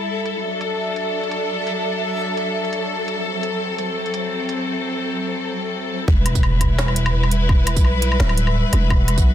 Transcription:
Already playing: string section G3 E4 A4, synth texture E5
0.26 closed hi-hat
0.43 string section F#3 D4
0.61 closed hi-hat
0.96 closed hi-hat
1.23 closed hi-hat
1.31 closed hi-hat
1.67 closed hi-hat
2.37 closed hi-hat
2.65 closed hi-hat
2.73 closed hi-hat
3.08 closed hi-hat
3.26 string section C4
3.43 closed hi-hat
3.79 closed hi-hat
4.06 closed hi-hat
4.14 closed hi-hat
4.49 closed hi-hat
6.08 808-style bass E1, string section G3 E4 B4, synth texture E5, kick, impact
6.26 closed hi-hat, low woodblock
6.35 kick, tambourine
6.43 low woodblock
6.61 kick, closed hi-hat, low woodblock
6.79 snare, tambourine
6.88 low woodblock
6.96 closed hi-hat
7.06 low woodblock
7.24 low woodblock
7.31 closed hi-hat
7.49 kick, low woodblock
7.67 closed hi-hat, tambourine, low woodblock
7.76 808-style bass B1, kick, tambourine
7.84 low woodblock
8.02 closed hi-hat
8.12 low woodblock
8.20 808-style bass D1, snare
8.29 low woodblock
8.37 closed hi-hat
8.47 low woodblock
8.73 808-style bass E1, closed hi-hat, low woodblock
8.90 string section F#4, kick, low woodblock
9.08 closed hi-hat, low woodblock
9.18 808-style bass B1, kick, tambourine

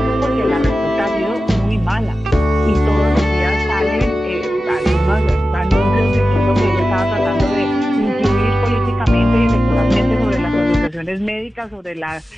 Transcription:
Already playing: fingered electric bass A1, felt piano A1 A2 A3 C4 E4 C5, pedal steel guitar G4, steel-string acoustic guitar A4 C5
0.05 cello C4
0.22 closed hi-hat
0.43 felt piano A3 C4 E4 G4
0.48 cello D4
0.64 kick, closed hi-hat
0.69 cello E4
1.07 closed hi-hat
1.30 pedal steel guitar F#4
1.48 fingered electric bass A1, snare, closed hi-hat
1.90 closed hi-hat
2.26 pedal steel guitar G4
2.32 fingered electric bass D2, felt piano D2 D3 A3 D4 F#4 D5, pedal steel guitar F#4, kick, closed hi-hat
2.75 fingered electric bass D2, cello D4, closed hi-hat
2.95 felt piano A3 D4 F#4 D5
3.17 cello A4, snare, closed hi-hat
3.59 closed hi-hat
3.80 felt piano A3 D4 F#4 D5
4.01 cello F#4, kick, closed hi-hat
4.43 steel-string acoustic guitar B4, closed hi-hat
4.85 fingered electric bass D2, pedal steel guitar A4, snare, closed hi-hat
5.29 kick, closed hi-hat
5.71 fingered electric bass G1, felt piano G1 G2 B3 D4 G4 D5, pedal steel guitar B4, kick, closed hi-hat
6.13 fingered electric bass G1, cello B3, closed hi-hat
6.35 felt piano B3 D4 G4 D5
6.56 cello F#4, snare, closed hi-hat
6.79 cello E4
6.98 closed hi-hat
7.18 felt piano B3 D4 G4 D5
7.40 cello D4, steel-string acoustic guitar G4, kick, closed hi-hat
7.82 closed hi-hat
8.06 cello C4
8.24 fingered electric bass G1, cello B3, pedal steel guitar G4, snare, closed hi-hat
8.66 closed hi-hat
8.83 pedal steel guitar F#4
9.06 fingered electric bass A#1, felt piano A#1 A#2 A#3 D4 F4 D5, cello A#3, pedal steel guitar F4, kick, closed hi-hat
9.49 fingered electric bass A#1, cello C4, closed hi-hat
9.70 felt piano A#3 D4 F4 D5
9.90 snare, closed hi-hat
10.32 closed hi-hat
10.37 cello D4
10.53 felt piano A#3 D4 F4 D5
10.74 kick, closed hi-hat

